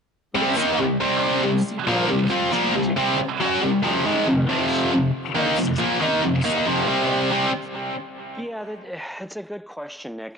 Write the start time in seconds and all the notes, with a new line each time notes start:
0.35 C3 G3 C4
0.57 D#3 A#3 D#4
0.79 C3 G3
1.00 C3 G3 C4
1.43 C3 G3
1.87 A#2 F3 A#3
2.09 C3 G3
2.30 F3 C4 F4
2.52 A#2 F3 A#3
2.75 C3 G3
2.96 C3 G3 C4
3.19 muted distorted electric guitar stroke
3.40 F#3 C#4 F#4
3.61 C3 G3
3.83 F2 C3 F3
4.05 G#2 D#3 G#3
4.27 F2 C3
4.49 F2 C3 F3
4.92 F2 C3
5.35 D#3 A#3 D#4
5.58 F2 C3
5.79 A#2 F3 A#3
6.00 D#3 A#3 D#4
6.23 F2 C3
6.45 D#3 A#3 D#4
6.66 F2 C3 F3
6.88 C3 G3 C4
7.31 C3 G3 C4